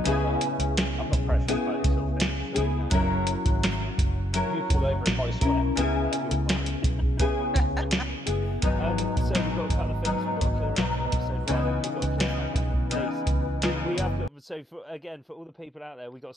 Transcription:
<<
  \new Staff \with { instrumentName = "Nylon-string guitar" } { \time 4/4 \key cis \dorian \tempo 4 = 84 <cis b e' gis'>2 <cis b e' gis'>4. <b e' gis'>8 | <fis cis' e' ais'>2 <fis cis' e' ais'>4. <cis' e' ais'>8 | <cis b e' gis'>2 <cis b e' gis'>4. <b e' gis'>8 | <gis, fis b dis'>4 <gis, fis b dis'>4 <gis, fis b dis'>4 <gis, fis b dis'>4 |
<cis e b dis'>4 <cis e b dis'>4 <cis e b dis'>4 <cis e b dis'>4 | }
  \new Staff \with { instrumentName = "Fingered electric bass" } { \clef bass \time 4/4 \key cis \dorian cis,8 r16 cis,8. b,,8. r16 cis,4 cis,8 | fis,,8. gis,,8. fis,,8. r16 fis,,8 ais,,8 b,,8 | cis,8 r16 cis,8. b,,8. r16 cis,4 fis,,8 | gis,,8. ais,,8. gis,,8. r16 gis,,8 b,,8 b,,8 |
cis,8 r16 cis,8. b,,8. r16 cis,4 fis,,8 | }
  \new DrumStaff \with { instrumentName = "Drums" } \drummode { \time 4/4 hh8 hh16 hh16 <hh sn>8 <hh bd>16 bd16 hh8 <hh bd>8 <hh sn>8 hh8 | <hh bd>8 hh16 <hh bd>16 <hh sn>8 <hh bd>8 hh8 <hh bd>8 <hh sn>8 <hh bd>8 | hh8 hh16 hh16 <hh sn>16 hh16 <hh bd>16 bd16 <hh bd>8 <hh bd>8 <hh sn>8 hh8 | <hh bd>8 hh16 <hh bd>16 <hh sn>8 <hh bd>8 hh8 <hh bd>8 <hh sn>8 <hh bd>8 |
hh8 hh16 hh16 <hh sn>8 <hh bd>16 bd16 hh8 <hh bd>8 <hh sn>8 hh8 | }
>>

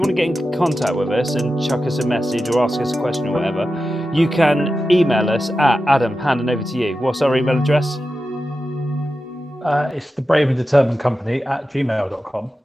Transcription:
<<
  \new Staff \with { instrumentName = "Synth keys" } { \time 4/4 \key b \minor \tempo 4 = 145 b4 d'4 b8 fis'8 d'4 | b4 d'4 b8 fis'8 d'4 | e4 g4 e8 e'8 g4~ | g2 r2 |
r1 | r1 | }
  \new Staff \with { instrumentName = "Analog synth pad" } { \time 4/4 \key b \minor << { fis'1~ | fis'1~ | fis'1~ | fis'1 |
<d b fis'>1~ | <d b fis'>1 | } \\ { <d b>1~ | <d b>1 | <e g>1~ | <e g>1 |
r1 | r1 | } >> }
  \new Staff \with { instrumentName = "Grand piano" } { \time 4/4 \key b \minor <d b fis'>1~ | <d b fis'>1 | <e g fis'>1~ | <e g fis'>1 |
r1 | r1 | }
  \new DrumStaff \with { instrumentName = "Drums" } \drummode { \time 4/4 hh8. hh16 r8 hh32 hh32 hh32 hh32 hh4 hh16 hh8. | hh8. hh16 \tuplet 3/2 { r16 r16 r16 hh16 hh16 hh16 } hh4 hh8 hh8 | r4 r4 r4 r4 | r4 r4 r4 r4 |
r4 r4 r4 r4 | r4 r4 r4 r4 | }
>>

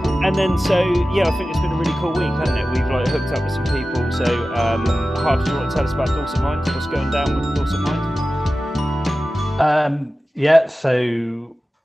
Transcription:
<<
  \new Staff \with { instrumentName = "Glockenspiel" } { \time 4/4 \key d \major \tempo 4 = 100 b''8 d'''8 b''4 a''8 b''8 d'''8 fis'''8 | g'''4 g'''4 fis'''8. e'''16 d'''8 cis'''8 | e'''8 fis'''8 e'''4 e'''4 fis'''8. e'''16~ | e'''16 e'''8 d'''8. a''4 b''8 d'''8 d'''8 | }
  \new Staff \with { instrumentName = "Upright piano" } { \time 4/4 \key d \major <cis' e' fis' a'>2.~ <cis' e' fis' a'>8 <e' fis' a' cis''>8 | <fis' g' b' d''>1 | <fis' g' b' d''>1 | <cis' e' fis' a'>1 | }
  \new Staff \with { instrumentName = "Clean electric guitar" } { \time 4/4 \key d \major <d d' fis'>8 fis'8 d'8 fis'8 d'8 fis'4 fis'8 | e8 g'8 d'8 g'8 d'8 g'8 b'8 g'8 | e8 g'8 d'8 g'8 d'8 g'8 b'8 g'8 | d8 fis'8 d'8 fis'8 d'8 fis'4 fis'8 | }
  \new Staff \with { instrumentName = "Analog synth pad" } { \clef bass \time 4/4 \key d \major << { <b, e'>1~ | <b, e'>1~ | <b, e'>1 | <d e'>1 | } \\ { <fis a>1 | <e g b>1~ | <e g b>1 | <fis a>1 | } >> }
  \new Staff \with { instrumentName = "Picked electric bass" } { \clef bass \time 4/4 \key d \major d,8. fis,16 a,,8 fis,,8. r16 d,4 d,8 | e,,8. g,,16 b,,8 g,,8. r16 e,,4 fis,,8 | e,,8. g,,16 b,,8 g,,8. r16 e,,4 cis,8 | d,8. fis,16 a,,8 fis,,8. r16 d,4 g,,8 | }
  \new DrumStaff \with { instrumentName = "Drums" } \drummode { \time 4/4 <hh bd>8 hh16 bd16 <hh sn>8 <hh bd>8 <hh bd>8 <hh bd>16 sn16 <hh sn>8 hh8 | <hh bd>8 <hh bd>8 <hh sn>8 hh8 <hh bd>8 hh8 <hh sn>8 hho8 | <hh bd>8 hh16 bd16 <hh sn>8 <hh bd>8 <hh bd>8 <hh bd>8 <hh sn>8 hho8 | <hh bd>8 <hh bd>8 <hh sn>8 hh8 <hh bd>8 hh8 <hh sn>8 hho8 | }
>>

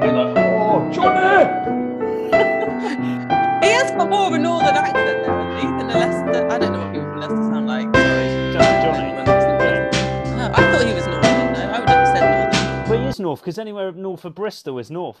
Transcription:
<<
  \new Staff \with { instrumentName = "Upright piano" } { \time 4/4 \key c \major \tempo 4 = 92 << { dis''8 e''4 fis''4. r8 e''8~ | e''4 g''8 e''4. g''8 c''8~ | c''4 e''8 d''4. r4 | c''4 e''4 d''8 c''4 r8 |
c''4 e''4 g''8 e''4 r8 | } \\ { a'4. dis''2 g'8~ | g'4. g'2 a'8~ | a'4. a'2 r8 | e'4 g'4 g'8 e'4 r8 |
e'4 g'4 b'8 g'4 r8 | } >> }
  \new Staff \with { instrumentName = "Upright piano" } { \clef bass \time 4/4 \key c \major b,8 fis8 dis4 fis''8 b8 a'4 | e,8 b,8 e4 g8 b,8 e4 | f,8 c8 f4 g,8 d8 a4 | c4 <g c' e'>2. |
g,4 <b c' e'>2. | }
  \new Staff \with { instrumentName = "Fretless electric bass" } { \clef bass \time 4/4 \key c \major r1 | r1 | r1 | c,2 c,4 c,8 c,8 |
c,2 c,4 c,8 c,8 | }
  \new DrumStaff \with { instrumentName = "Drums" } \drummode { \time 4/4 r4 r4 r4 r4 | r4 r4 r4 r4 | r4 r4 r4 r4 | <cymc bd>8 hh8 <hh bd sn>8 hh8 <hh bd>8 hh8 <hh sn>8 hh8 |
<hh bd>8 hh8 <hh bd sn>8 hh8 <hh bd>8 hh8 <hh sn>8 hh8 | }
>>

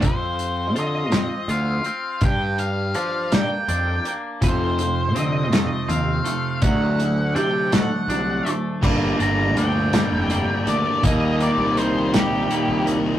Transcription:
<<
  \new Staff \with { instrumentName = "Lead electric guitar" } { \time 6/8 \key g \minor \tempo 4. = 55 c''4 ees''4 f''4 | g''8 f''4 g''4 r8 | c''4 ees''4 f''4 | fis''4 g''8 fis''4 r8 |
r8 bes''8 g''4. d''8 | ees''8 d''8 c''8 g'4 r8 | }
  \new Staff \with { instrumentName = "Clean electric guitar" } { \time 6/8 \key g \minor f,4 f'8 c'8 f'8 c'8 | g,4 d'8 bes8 d'8 bes8 | f,4 c'8 a8 c'8 a8 | d4 d'8 a8 d'8 a8 |
<d g bes d'>8 <d g bes d'>8 <d g bes d'>8 <d g bes d'>8 <d g bes d'>8 r8 | <ees g bes ees'>8 <ees g bes ees'>8 <ees g bes ees'>8 <ees g bes ees'>8 <ees g bes ees'>8 r8 | }
  \new Staff \with { instrumentName = "Distorted electric guitar" } { \clef bass \time 6/8 \key g \minor r2. | r2. | r2. | r2. |
<g, d g bes d'>2~ <g, d g bes d'>8 <g, d g bes d'>8 | <ees g bes ees'>2~ <ees g bes ees'>8 <ees g bes ees'>8 | }
  \new Staff \with { instrumentName = "Overdriven electric guitar" } { \clef bass \time 6/8 \key g \minor r2. | r2. | <f, c f>8 <f, c>8 <f, c>8 <f, c>8 <f, c>8 <f, c>8 | <d fis a>8 <d fis>8 <d fis>8 <d fis>8 <d fis>8 <d fis>8 |
<g, d g bes d'>2. | <ees g bes ees'>2. | }
  \new Staff \with { instrumentName = "Picked electric bass" } { \clef bass \time 6/8 \key g \minor f,4 d8 f,16 r16 d,8 r8 | g,4 f8 g,16 r16 f,8 r8 | f,4 d8 f,16 r16 ees,8 r8 | d,4 c8 d,16 r16 c,8 r8 |
g,,8 g,,8 d,8. f,,16 f,,16 r16 d,16 r16 | ees,8. c,4. c,8. | }
  \new DrumStaff \with { instrumentName = "Drums" } \drummode { \time 6/8 <hh bd>8 hh8 hh8 <hh sn>8 hh8 hh8 | <hh bd>8 hh8 hh8 <hh sn>8 hh8 hh8 | <hh bd>8 hh8 hh8 <hh sn>8 hh8 hh8 | <hh bd>8 hh8 hh8 <hh sn>8 hh8 hh8 |
<cymc bd>8 hh8 hh8 <hh sn>8 hh8 hh8 | <hh bd>8 hh8 hh8 <hh sn>8 hh8 hh8 | }
>>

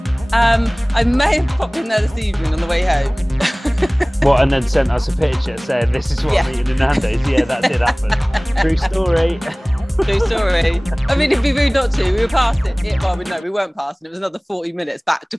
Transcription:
<<
  \new Staff \with { instrumentName = "FM electric piano" } { \time 4/4 \key c \minor \tempo 4 = 125 r1 | r1 | r4 f'16 f'16 r2 r8 | r1 |
r1 | r1 | r4 f'16 f'16 r2 r8 | }
  \new Staff \with { instrumentName = "Analog synth pad" } { \time 4/4 \key c \minor << { ees''1~ | ees''1 | c''1~ | c''1~ |
c''1~ | c''1 | ees'1 | } \\ { <g c'>1~ | <g c'>1~ | <g c'>1~ | <g c'>1~ |
<g c'>1~ | <g c'>1~ | <g c'>1 | } >> }
  \new Staff \with { instrumentName = "Acid bass" } { \clef bass \time 4/4 \key c \minor c16 c'16 r16 c8 f16 bes16 r16 c16 c'16 f16 c16 c'16 r16 bes16 r16 | c16 c'16 r16 c8 f16 bes16 r16 c16 c'16 f16 c16 c'16 r16 bes16 r16 | c16 c'16 r16 c8 f16 bes16 r16 c16 c'16 f16 c16 c'16 r16 bes16 r16 | c16 c'16 r16 c8 f16 bes16 r16 c16 c'16 f16 c16 c'16 r16 bes16 r16 |
c16 c'16 r16 c8 f16 bes16 r16 c16 c'16 f16 c16 c'16 r16 bes16 r16 | c16 c'16 r16 c8 f16 bes16 r16 c16 c'16 f16 c16 c'16 r16 bes16 r16 | c16 c'16 r16 c8 f16 bes16 r16 c16 c'16 f16 c16 c'16 r16 bes16 r16 | }
  \new Staff \with { instrumentName = "Sub bass" } { \clef bass \time 4/4 \key c \minor c,16 r16 g,,4 g,,4~ g,,16 c,16 r4 | c,16 r16 g,,4 g,,4 g,,16 g,,16 r8 bes,,16 r16 | c,16 r16 g,,4 g,,4~ g,,16 c,16 r4 | c,16 r16 g,,4 g,,4 g,,16 g,,16 r4 |
c,16 r16 g,,4 g,,4~ g,,16 c,16 r4 | c,16 r16 g,,4 g,,4 g,,16 g,,16 r8 bes,,16 r16 | c,16 r16 g,,4 g,,4~ g,,16 c,16 r4 | }
  \new DrumStaff \with { instrumentName = "Drums" } \drummode { \time 4/4 <hh bd sn>16 hho16 hho16 <hh ss sn>16 <hc hh bd ss>16 <hh sn>16 hho16 <hh sn>16 <cgl hh bd>16 <hh ss>16 <cgl hho>16 hh16 <hc hh bd>16 <cgl hh ss>16 <hho ss sn>16 hh16 | <hh bd sn>16 hh16 <hho bd>16 <hh ss sn>16 <hc hh bd ss>16 <hc hh sn>16 hho16 <hh sn>16 <hh sn>16 <hh ss>16 <cgl hho>16 hh16 <hc hh sn>16 <hh sn>16 hho16 <cgl hho sn>16 | <hh bd sn>16 hho16 hho16 <hh ss sn>16 <hc hh bd ss>16 <hh sn>16 hho16 <hh sn>16 <cgl hh bd>16 <hh ss>16 <cgl hho>16 hh16 <hc hh bd>16 <cgl hh ss>16 <hho ss sn>16 hh16 | <hh bd>16 hh16 <hho bd>16 <hh ss sn>16 <hc hh bd ss>16 <hc hh sn>16 hho16 <hh sn>16 <hh bd sn>16 <hh ss>16 <cgl hho>16 hh16 <hc hh bd>16 <hh ss>16 <hho ss sn>16 <cgl hho>16 |
<hh bd sn>16 hho16 hho16 <hh ss sn>16 <hc hh bd ss>16 <hh sn>16 hho16 <hh sn>16 <cgl hh bd>16 <hh ss>16 <cgl hho>16 hh16 <hc hh bd>16 <cgl hh ss>16 <hho ss sn>16 hh16 | <hh bd>16 hh16 <hho bd>16 <hh ss sn>16 <hc hh bd ss>16 <hc hh sn>16 hho16 <hh sn>16 <hh bd sn>16 <hh ss>16 <cgl hho>16 hh16 <hc hh bd>16 <hh ss>16 <hho ss sn>16 <cgl hho>16 | <hh bd sn>16 hho16 hho16 <hh ss sn>16 <hc hh bd ss>16 <hh sn>16 hho16 <hh sn>16 <cgl hh bd>16 <hh ss>16 <cgl hho>16 hh16 <hc hh bd>16 <cgl hh ss>16 <hho ss sn>16 hh16 | }
>>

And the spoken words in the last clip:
Um, I may have popped in there this evening on the way home. what? And then sent us a picture saying this is what I'm eating in Nando's. Yeah, that did happen. True story. True story. I mean, it'd be rude not to. We were past it. it well, we no, we weren't past, and it was another forty minutes back to